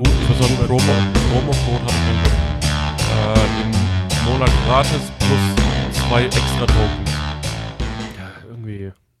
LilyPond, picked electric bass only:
\new Staff \with { instrumentName = "Picked electric bass" } { \clef bass \time 6/8 \key c \lydian \tempo 4. = 54 c,4 g,8 c,8 c,8 e,8 | d,8 d,8 a,,8 a,8 fis,8 d,8 | c,4 g,8 c,8 c,8 c,8 | d,8 d,8 a,,8 a,8 fis,8 d,8 | }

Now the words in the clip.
gut, über so einen Monat Promo, gratis. Promocode habe ich dann, glaube ich, äh, den Monat gratis plus zwei extra Tokens. Ja, irgendwie.